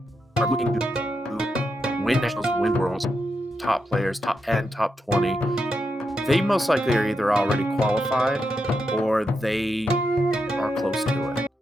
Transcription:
0.06 darbuka ka
0.36 F4, darbuka dum, frame drum
0.66 darbuka dum, frame drum
0.80 D#4, darbuka ka
0.96 C#4
1.26 darbuka tek, frame drum
1.40 D#4
1.55 C#4, frame drum, darbuka dum
1.84 C#4, darbuka tek, frame drum
2.14 D#4, darbuka dum, frame drum
2.44 F4, darbuka ka
2.74 darbuka dum, frame drum
3.03 darbuka dum, frame drum
3.18 darbuka ka
3.33 darbuka ka
3.63 darbuka tek, frame drum
3.78 darbuka ka
3.92 darbuka dum, frame drum
4.23 darbuka tek, frame drum
4.52 darbuka dum, frame drum
4.81 darbuka ka
5.11 F4, darbuka dum, frame drum
5.41 darbuka dum, frame drum
5.56 D#4, darbuka ka
5.72 C#4, darbuka ka
6.00 darbuka tek, frame drum
6.17 D#4
6.31 C#4, darbuka dum, frame drum
6.60 darbuka tek, frame drum
6.77 C4
6.89 C#4, darbuka dum, frame drum
7.20 darbuka ka
7.36 D#4
7.49 C#4, darbuka dum, frame drum
7.78 C4, darbuka dum, frame drum
7.89 C4
7.94 C4, darbuka ka
8.05 C4
8.12 C4
8.20 C4
8.27 C4
8.35 C4
8.39 C4, frame drum
8.50 C4
8.57 C4
8.64 C4, darbuka dum
8.69 C4, frame drum
8.80 C4
8.88 C4
8.97 darbuka tek, frame drum
9.27 darbuka dum, frame drum
9.57 darbuka ka
9.87 F4 F5, darbuka dum, frame drum
10.17 darbuka dum
10.31 D#4 D#5, darbuka ka
10.47 C#4 C#5, darbuka ka
10.76 darbuka tek, frame drum
10.92 D#4, darbuka ka
11.06 C#4 D5, darbuka dum, frame drum
11.10 C#5
11.36 C#4 D5, darbuka tek, frame drum
11.40 C#5

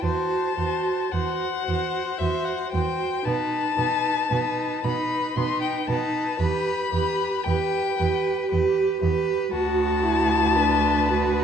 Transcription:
0.01 E2 F#4 C5 A5
0.56 E2 F#4 C5
1.12 E2 F#4 C5 F#5
1.66 E2 F#4 C5
2.18 E2 F#4 C5 E5
2.45 F#5
2.72 E2 F#4 C5 G5
3.25 B2 D#4 B4 A5
3.77 B2 D#4 B4
4.31 B2 D#4 B4
4.84 B2 D#4 B4 B5
5.36 B2 D#4 B4 C6
5.61 G5
5.87 B2 D#4 B4 A5
6.39 E2 G4 B4 B5
6.93 E2 G4 B4
7.44 E2 G4 B4 G5
7.98 E2 G4 B4
8.51 E2 G4 B4
9.01 E2 G4 B4
9.52 D2 F#4 A5
10.03 E4
10.55 D4 B4
11.08 F#4

